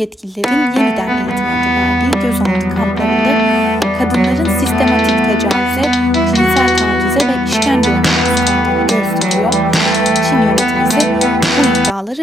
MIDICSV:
0, 0, Header, 1, 5, 480
1, 0, Start_track
1, 0, Key_signature, 1, "minor"
1, 0, Tempo, 422535
1, 498, Time_signature, 4, 2, 24, 8
1, 13523, End_track
2, 0, Start_track
2, 0, Title_t, "Analog synth pad"
2, 0, Program_c, 0, 89
2, 499, Note_on_c, 0, 64, 88
2, 729, Note_on_c, 0, 78, 79
2, 739, Note_on_c, 0, 71, 90
2, 8766, Note_on_c, 0, 79, 79
2, 8902, Note_off_c, 0, 78, 0
2, 13523, Note_off_c, 0, 64, 0
2, 13523, Note_off_c, 0, 71, 0
2, 13523, Note_off_c, 0, 79, 0
2, 13523, End_track
3, 0, Start_track
3, 0, Title_t, "Cello"
3, 0, Program_c, 1, 42
3, 498, Note_on_c, 1, 59, 87
3, 718, Note_off_c, 1, 59, 0
3, 867, Note_on_c, 1, 57, 90
3, 1084, Note_off_c, 1, 57, 0
3, 1218, Note_on_c, 1, 59, 78
3, 1371, Note_off_c, 1, 59, 0
3, 1457, Note_on_c, 1, 59, 93
3, 2329, Note_off_c, 1, 59, 0
3, 2418, Note_on_c, 1, 55, 90
3, 2638, Note_off_c, 1, 55, 0
3, 2787, Note_on_c, 1, 54, 88
3, 3004, Note_off_c, 1, 54, 0
3, 3138, Note_on_c, 1, 55, 83
3, 3291, Note_off_c, 1, 55, 0
3, 3377, Note_on_c, 1, 57, 96
3, 4249, Note_off_c, 1, 57, 0
3, 4338, Note_on_c, 1, 55, 90
3, 4558, Note_off_c, 1, 55, 0
3, 4707, Note_on_c, 1, 54, 89
3, 4924, Note_off_c, 1, 54, 0
3, 5058, Note_on_c, 1, 55, 85
3, 5211, Note_off_c, 1, 55, 0
3, 5298, Note_on_c, 1, 57, 97
3, 6169, Note_off_c, 1, 57, 0
3, 6258, Note_on_c, 1, 59, 91
3, 6478, Note_off_c, 1, 59, 0
3, 6627, Note_on_c, 1, 59, 89
3, 6844, Note_off_c, 1, 59, 0
3, 6978, Note_on_c, 1, 64, 83
3, 7131, Note_off_c, 1, 64, 0
3, 7218, Note_on_c, 1, 66, 98
3, 8089, Note_off_c, 1, 66, 0
3, 8178, Note_on_c, 1, 59, 89
3, 8398, Note_off_c, 1, 59, 0
3, 8547, Note_on_c, 1, 57, 91
3, 8764, Note_off_c, 1, 57, 0
3, 8898, Note_on_c, 1, 59, 83
3, 9051, Note_off_c, 1, 59, 0
3, 9138, Note_on_c, 1, 59, 98
3, 10009, Note_off_c, 1, 59, 0
3, 10098, Note_on_c, 1, 55, 91
3, 10318, Note_off_c, 1, 55, 0
3, 10467, Note_on_c, 1, 54, 90
3, 10684, Note_off_c, 1, 54, 0
3, 10818, Note_on_c, 1, 55, 82
3, 10971, Note_off_c, 1, 55, 0
3, 11057, Note_on_c, 1, 57, 97
3, 11929, Note_off_c, 1, 57, 0
3, 12018, Note_on_c, 1, 59, 93
3, 12238, Note_off_c, 1, 59, 0
3, 12387, Note_on_c, 1, 57, 92
3, 12604, Note_off_c, 1, 57, 0
3, 12738, Note_on_c, 1, 59, 83
3, 12891, Note_off_c, 1, 59, 0
3, 12978, Note_on_c, 1, 59, 99
3, 13523, Note_off_c, 1, 59, 0
3, 13523, End_track
4, 0, Start_track
4, 0, Title_t, "Ambient pad"
4, 0, Program_c, 2, 92
4, 498, Note_on_c, 2, 40, 78
4, 498, Note_on_c, 2, 52, 70
4, 498, Note_on_c, 2, 55, 70
4, 498, Note_on_c, 2, 59, 86
4, 8133, Note_off_c, 2, 59, 0
4, 8178, Note_on_c, 2, 57, 85
4, 13523, Note_off_c, 2, 40, 0
4, 13523, Note_off_c, 2, 52, 0
4, 13523, Note_off_c, 2, 55, 0
4, 13523, Note_off_c, 2, 57, 0
4, 13523, End_track
5, 0, Start_track
5, 0, Title_t, "Drums"
5, 498, Note_on_c, 9, 36, 114
5, 498, Note_on_c, 9, 42, 78
5, 611, Note_off_c, 9, 36, 0
5, 612, Note_off_c, 9, 42, 0
5, 867, Note_on_c, 9, 36, 56
5, 867, Note_on_c, 9, 42, 51
5, 978, Note_off_c, 9, 42, 0
5, 978, Note_on_c, 9, 42, 76
5, 981, Note_off_c, 9, 36, 0
5, 1092, Note_off_c, 9, 42, 0
5, 1218, Note_on_c, 9, 42, 50
5, 1331, Note_off_c, 9, 42, 0
5, 1458, Note_on_c, 9, 42, 76
5, 1571, Note_off_c, 9, 42, 0
5, 1698, Note_on_c, 9, 42, 51
5, 1811, Note_off_c, 9, 42, 0
5, 1827, Note_on_c, 9, 42, 50
5, 1937, Note_off_c, 9, 42, 0
5, 1937, Note_on_c, 9, 42, 76
5, 2051, Note_off_c, 9, 42, 0
5, 2418, Note_on_c, 9, 36, 117
5, 2418, Note_on_c, 9, 42, 77
5, 2531, Note_off_c, 9, 36, 0
5, 2531, Note_off_c, 9, 42, 0
5, 2787, Note_on_c, 9, 36, 58
5, 2787, Note_on_c, 9, 42, 53
5, 2898, Note_off_c, 9, 42, 0
5, 2898, Note_on_c, 9, 42, 79
5, 2900, Note_off_c, 9, 36, 0
5, 3011, Note_off_c, 9, 42, 0
5, 3138, Note_on_c, 9, 42, 53
5, 3251, Note_off_c, 9, 42, 0
5, 3378, Note_on_c, 9, 42, 75
5, 3491, Note_off_c, 9, 42, 0
5, 3617, Note_on_c, 9, 42, 51
5, 3731, Note_off_c, 9, 42, 0
5, 3747, Note_on_c, 9, 42, 54
5, 3857, Note_off_c, 9, 42, 0
5, 3857, Note_on_c, 9, 42, 77
5, 3971, Note_off_c, 9, 42, 0
5, 4338, Note_on_c, 9, 36, 118
5, 4338, Note_on_c, 9, 42, 75
5, 4451, Note_off_c, 9, 36, 0
5, 4451, Note_off_c, 9, 42, 0
5, 4707, Note_on_c, 9, 36, 60
5, 4707, Note_on_c, 9, 42, 49
5, 4818, Note_off_c, 9, 42, 0
5, 4818, Note_on_c, 9, 42, 77
5, 4821, Note_off_c, 9, 36, 0
5, 4931, Note_off_c, 9, 42, 0
5, 5058, Note_on_c, 9, 42, 50
5, 5171, Note_off_c, 9, 42, 0
5, 5298, Note_on_c, 9, 42, 75
5, 5411, Note_off_c, 9, 42, 0
5, 5538, Note_on_c, 9, 42, 52
5, 5651, Note_off_c, 9, 42, 0
5, 5667, Note_on_c, 9, 42, 52
5, 5778, Note_off_c, 9, 42, 0
5, 5778, Note_on_c, 9, 42, 78
5, 5891, Note_off_c, 9, 42, 0
5, 6258, Note_on_c, 9, 36, 117
5, 6258, Note_on_c, 9, 42, 75
5, 6371, Note_off_c, 9, 36, 0
5, 6371, Note_off_c, 9, 42, 0
5, 6627, Note_on_c, 9, 36, 58
5, 6627, Note_on_c, 9, 42, 50
5, 6738, Note_off_c, 9, 42, 0
5, 6738, Note_on_c, 9, 42, 74
5, 6741, Note_off_c, 9, 36, 0
5, 6852, Note_off_c, 9, 42, 0
5, 6978, Note_on_c, 9, 42, 48
5, 7091, Note_off_c, 9, 42, 0
5, 7218, Note_on_c, 9, 42, 71
5, 7332, Note_off_c, 9, 42, 0
5, 7458, Note_on_c, 9, 42, 50
5, 7571, Note_off_c, 9, 42, 0
5, 7587, Note_on_c, 9, 42, 50
5, 7698, Note_off_c, 9, 42, 0
5, 7698, Note_on_c, 9, 42, 76
5, 7811, Note_off_c, 9, 42, 0
5, 8178, Note_on_c, 9, 36, 112
5, 8178, Note_on_c, 9, 42, 74
5, 8291, Note_off_c, 9, 42, 0
5, 8292, Note_off_c, 9, 36, 0
5, 8547, Note_on_c, 9, 36, 57
5, 8547, Note_on_c, 9, 42, 48
5, 8658, Note_off_c, 9, 42, 0
5, 8658, Note_on_c, 9, 42, 71
5, 8661, Note_off_c, 9, 36, 0
5, 8772, Note_off_c, 9, 42, 0
5, 8898, Note_on_c, 9, 42, 47
5, 9011, Note_off_c, 9, 42, 0
5, 9138, Note_on_c, 9, 38, 108
5, 9138, Note_on_c, 9, 42, 72
5, 9251, Note_off_c, 9, 38, 0
5, 9251, Note_off_c, 9, 42, 0
5, 9378, Note_on_c, 9, 42, 46
5, 9491, Note_off_c, 9, 42, 0
5, 9507, Note_on_c, 9, 42, 47
5, 9618, Note_off_c, 9, 42, 0
5, 9618, Note_on_c, 9, 42, 72
5, 9731, Note_off_c, 9, 42, 0
5, 10098, Note_on_c, 9, 36, 110
5, 10098, Note_on_c, 9, 42, 74
5, 10211, Note_off_c, 9, 36, 0
5, 10211, Note_off_c, 9, 42, 0
5, 10467, Note_on_c, 9, 36, 55
5, 10467, Note_on_c, 9, 42, 48
5, 10578, Note_off_c, 9, 42, 0
5, 10578, Note_on_c, 9, 42, 71
5, 10581, Note_off_c, 9, 36, 0
5, 10691, Note_off_c, 9, 42, 0
5, 10817, Note_on_c, 9, 42, 47
5, 10931, Note_off_c, 9, 42, 0
5, 11057, Note_on_c, 9, 38, 109
5, 11057, Note_on_c, 9, 42, 69
5, 11171, Note_off_c, 9, 38, 0
5, 11171, Note_off_c, 9, 42, 0
5, 11298, Note_on_c, 9, 42, 49
5, 11411, Note_off_c, 9, 42, 0
5, 11427, Note_on_c, 9, 42, 48
5, 11538, Note_off_c, 9, 42, 0
5, 11538, Note_on_c, 9, 42, 70
5, 11651, Note_off_c, 9, 42, 0
5, 12018, Note_on_c, 9, 36, 108
5, 12018, Note_on_c, 9, 42, 75
5, 12131, Note_off_c, 9, 36, 0
5, 12132, Note_off_c, 9, 42, 0
5, 12387, Note_on_c, 9, 36, 54
5, 12387, Note_on_c, 9, 42, 50
5, 12498, Note_off_c, 9, 42, 0
5, 12498, Note_on_c, 9, 42, 75
5, 12501, Note_off_c, 9, 36, 0
5, 12612, Note_off_c, 9, 42, 0
5, 12738, Note_on_c, 9, 42, 50
5, 12852, Note_off_c, 9, 42, 0
5, 12978, Note_on_c, 9, 38, 106
5, 12978, Note_on_c, 9, 42, 73
5, 13091, Note_off_c, 9, 38, 0
5, 13091, Note_off_c, 9, 42, 0
5, 13218, Note_on_c, 9, 42, 50
5, 13332, Note_off_c, 9, 42, 0
5, 13347, Note_on_c, 9, 42, 48
5, 13458, Note_off_c, 9, 42, 0
5, 13458, Note_on_c, 9, 42, 74
5, 13523, Note_off_c, 9, 42, 0
5, 13523, End_track
0, 0, End_of_file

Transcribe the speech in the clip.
yetkililerin yeniden eğitim adı verdiği gözaltı kamplarında kadınların sistematik tecavüze, cinsel tacize ve işkenceye maruz kaldığını gösteriyor. Çin yönetimi ise bu iddiaları